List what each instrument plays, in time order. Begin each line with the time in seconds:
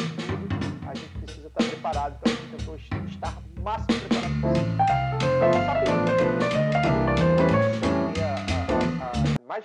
0.18 snare
0.29 floor tom
0.50 floor tom
0.61 floor tom, hi-hat pedal
0.82 floor tom
0.94 snare
1.15 kick
1.27 hi-hat pedal
1.59 snare
1.92 kick, hi-hat pedal
2.25 snare
2.58 kick, hi-hat pedal
2.91 floor tom
3.24 kick, hi-hat pedal
3.57 kick
3.78 kick
3.89 snare, hi-hat pedal
4.11 snare
4.22 upright bass D2, ride
4.43 grand piano F3 A3 C4 E4
4.55 upright bass A1, hi-hat pedal, ride
4.79 grand piano G5
4.87 upright bass C2, grand piano F5, ride
5.12 grand piano A4
5.20 upright bass F1, grand piano C5, hi-hat pedal, ride
5.41 grand piano F3 A3 B3 F4 E5
5.53 upright bass G1, grand piano F5, ride
5.75 grand piano E5
5.85 upright bass A1, grand piano F3 A3 B3 D4 D5, hi-hat pedal, ride
6.07 grand piano C5, ride
6.18 upright bass B1, grand piano F3 A3 B3 D4, ride
6.22 grand piano B4
6.39 grand piano D5, snare
6.51 upright bass D2, grand piano D#5, hi-hat pedal, ride
6.72 grand piano F5, ride
6.83 upright bass C2, grand piano E3 G3 A#3 D4 E5, ride
7.08 grand piano D5
7.16 upright bass E2, hi-hat pedal, ride
7.21 grand piano C5
7.37 grand piano E3 G3 A3 C#4 B4, ride
7.49 upright bass A2, ride
7.54 grand piano C#5
7.61 snare
7.72 snare
7.82 upright bass F2, grand piano E3 G3 A3 C#4, hi-hat pedal, ride
8.15 upright bass G2, ride
8.37 ride
8.48 upright bass F2, snare, hi-hat pedal, ride
8.68 grand piano F3 A3 B3 D4, muted upright bass stroke, kick, ride
8.81 upright bass E2, ride
9.01 muted upright bass stroke
9.13 upright bass D2, hi-hat pedal
9.24 snare